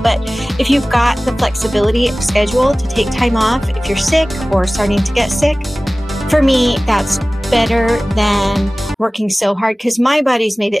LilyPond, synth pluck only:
\new Staff \with { instrumentName = "Synth pluck" } { \clef bass \time 4/4 \key f \lydian \tempo 4 = 134 c'16 a16 a16 c'16 a16 a16 c'16 a16 a16 c'16 a16 a16 c'16 a16 a16 c'16 | g16 g16 c'16 g16 g16 c'16 g16 g16 c'16 g16 g16 c'16 g16 g16 c'16 g16 | g16 c'16 g16 g16 c'16 g16 g16 c'16 g16 g16 c'16 g16 g16 c'16 g16 g16 | g16 d'16 g16 g16 d'16 g16 g16 d'16 g16 g16 d'16 g16 g16 d'16 g16 g16 |
d'16 g16 g16 d'16 g16 g16 d'16 g16 g16 d'16 g16 g16 d'16 g16 g16 d'16 | }